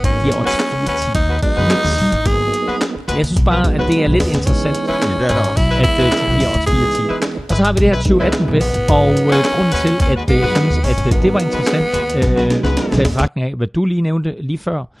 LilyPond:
<<
  \new Staff \with { instrumentName = "Horn section" } { \time 4/4 \key gis \minor \tempo 4 = 108 r8. <gis fis' b'>16 r8 <gis fis' b'>16 r8 <gis fis' b'>16 r16 <gis fis' b'>8. r8 | r8. <gis fis' b'>16 r8 <gis fis' b'>16 r8 <gis fis' b'>16 r16 <gis fis' b'>8. r8 | r8. <gis e' b'>16 r8 <gis e' b'>16 r8 <gis e' b'>16 r16 <gis e' b'>8. r8 | r8. <gis e' b'>16 r8 <gis e' b'>16 r8 <gis e' b'>16 r16 <gis e' b'>8. r8 |
r8. <gis fis' b'>16 r8 <gis fis' b'>16 r8 <gis fis' b'>16 r16 <gis fis' b'>8. r8 | r8. <gis fis' b'>16 r8 <gis fis' b'>16 r8 <gis fis' b'>16 r16 <gis fis' b'>8. r8 | }
  \new Staff \with { instrumentName = "Tenor saxophone" } { \time 4/4 \key gis \minor cis'8. cis'8. cis'8 dis'8 dis'4. | gis'4 r2 r8 b8 | cis'8. cis'8. cis'8 e'8 e'4. | gis'4 r2 r8 b8~ |
b8. cis'8. cis'8 cis'8 b4 cis'8 | b2. r4 | }
  \new Staff \with { instrumentName = "Tonewheel organ" } { \time 4/4 \key gis \minor <fis ais b dis'>4~ <fis ais b dis'>16 r4 r16 <fis gis b dis'>4 r8 | <fis ais b dis'>4~ <fis ais b dis'>16 r4 r16 <fis gis b dis'>4 r8 | <e gis b dis'>4~ <e gis b dis'>16 r4 r16 <e gis b e'>4 r8 | <e gis b dis'>4~ <e gis b dis'>16 r4 r16 <dis e gis b dis'>4 r8 |
<fis b dis' ais'>4~ <fis b dis' ais'>16 r4 r16 <fis gis b dis'>4 r8 | <fis b dis' ais'>4~ <fis b dis' ais'>16 r4 r16 <fis gis b dis'>4 r8 | }
  \new Staff \with { instrumentName = "Upright bass" } { \clef bass \time 4/4 \key gis \minor gis,,8 r4 dis,8 dis,8 r16 fis,16 r16 dis,16 ais,,16 a,,16 | gis,,8 r4 dis,8 b,,8 r16 cis,16 r16 b,,16 dis,16 d,16 | cis,8 r4 gis,,8 b,,8 r16 cis,16 r16 b,,16 dis,16 d,16 | cis,8 r4 gis,,8 b,,8 r16 cis,16 r16 b,,16 ais,,16 a,,16 |
gis,,8 r4 dis,8 dis,8 r16 fis,16 r16 dis,16 ais,,16 a,,16 | gis,,8 r4 dis,8 b,,8 r16 cis,16 r16 b,,16 dis,16 d,16 | }
  \new DrumStaff \with { instrumentName = "Drums" } \drummode { \time 4/4 <hh bd>8 hh8 <hc hh sn>8 hh16 hh16 <hh bd>8 <hh bd>8 <hc hh sn>8 hho16 hh16 | <hh bd>8 hh8 <hc hh sn>8 hh16 hh16 <hh bd>8 <hh bd>8 hh8 <hho sn>16 <hh sn>16 | <hh bd>8 hh8 <hc hh sn>8 hh16 hh16 <hh bd>8 <hh bd>8 <hc hh sn>8 hho16 hh16 | <hh bd>8 hh8 <hc hh sn>8 hh16 hh16 <hh bd>8 <hh bd>8 <hc hh sn>8 hho16 hh16 |
<hh bd>8 hh8 <hc hh sn>8 hh16 hh16 <hh bd>8 <hh bd>8 <hc hh sn>8 hho16 hh16 | <hh bd>8 hh8 <hc hh sn>8 hh16 hh16 <hh bd sn>16 sn16 <hh sn>16 sn16 <hh sn>16 sn16 <hho sn>16 <hh sn>16 | }
>>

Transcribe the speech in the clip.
giver odds 4-10. 4-10? Jeg synes bare, at det er lidt interessant. Ja, det er der også. At uh, de giver odds 4-10. Og så har vi det her 2018-bet, og uh, grunden til, at uh, jeg synes, at uh, det var interessant, uh, til betragtning af, hvad du lige nævnte lige før,